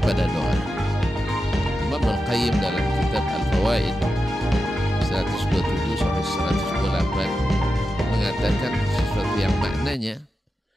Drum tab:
HH |xxox-xoxxxox-xox|xxox-xoxxxox-xox|xxox-xoxxxox-xox|xxox-xoxxxox-xox|
SD |----o-------o---|----o-------o---|----o-------o---|----o-------o---|
BD |o---o---o---o---|o---o---o---o---|o---o---o---o---|o---o---o---o---|

HH |xxox-xoxxxox-xox|
SD |----o-------o---|
BD |o---o---o---o---|